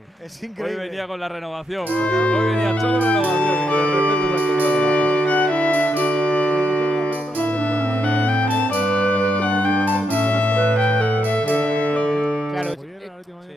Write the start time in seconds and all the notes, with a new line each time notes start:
1.86 A2 E4 C5, tambourine
2.10 F#4
2.33 E4
2.54 E5
2.77 E4 F#5
3.00 G5, tambourine
3.23 D3 F#4 A5, tambourine
3.47 F#4
3.70 A4 D5
3.94 G4
4.16 F#4
4.37 tambourine
4.60 D5, tambourine
5.28 F#5
5.50 E4 E5
5.73 D4, tambourine
5.97 D3 F#4 D5, tambourine
7.12 tambourine
7.34 A2 E4 E5, tambourine
7.57 D4
7.80 C#4
7.85 C4
8.02 D4 F#5
8.26 C4 G5
8.50 A5, tambourine
8.72 G2 B4 D5, tambourine
9.19 B4
9.40 D4 F#5
9.63 D4 G5
9.87 A5, tambourine
10.09 A2 C#4 E5, tambourine
10.32 C#4
10.56 B4
10.78 G5
11.01 A4 F#5
11.24 E5, tambourine
11.47 D3 A4 E5, tambourine
11.96 D5
12.63 tambourine